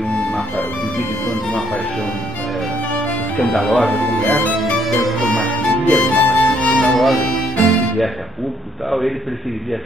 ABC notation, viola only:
X:1
M:4/4
L:1/8
Q:1/4=128
K:F
V:1 name="Viola"
C4 D E F2 | D2 D4 E D | C F E4 D2 | F2 C4 E z |
A, z6 z |]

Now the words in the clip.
uma vivida em torno de uma paixão é, escandalosa como essa, que transformar-se-ia paixão escandalosa, se viesse a público e tal, ele preferiria